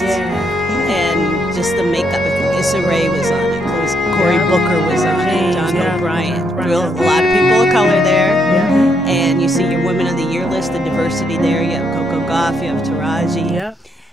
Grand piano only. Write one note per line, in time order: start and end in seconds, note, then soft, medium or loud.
0.00 0.29 G#1 soft
0.00 0.36 D#2 soft
0.00 0.16 F#3 soft
0.00 0.36 A#3 soft
0.32 1.95 F#1 soft
0.74 1.41 C#2 soft
1.15 1.82 F#3 soft
1.56 2.23 A#3 soft
1.98 3.62 F#1 soft
2.40 3.08 C#2 soft
2.82 3.50 F#3 soft
3.24 3.66 A#3 soft
3.65 5.29 C#2 medium
4.06 4.74 G#2 soft
4.47 5.15 F3 soft
4.90 5.58 C4 soft
5.33 6.95 C#2 soft
5.75 6.41 G#2 soft
6.15 6.82 F3 soft
6.58 7.00 C4 soft
6.99 8.64 F#2 medium
7.42 8.09 C#3 soft
7.84 8.52 F3 soft
8.27 8.94 A#3 soft
8.69 10.42 F#2 soft
9.10 9.82 C#3 soft
9.55 10.27 F3 soft
9.99 10.46 A#3 soft
10.44 12.24 C#2 medium
10.91 11.65 G#2 soft
11.37 12.10 F3 soft
11.82 12.55 A#3 soft
12.28 13.60 C#2 soft
12.73 13.45 G#2 soft
13.19 13.60 F3 soft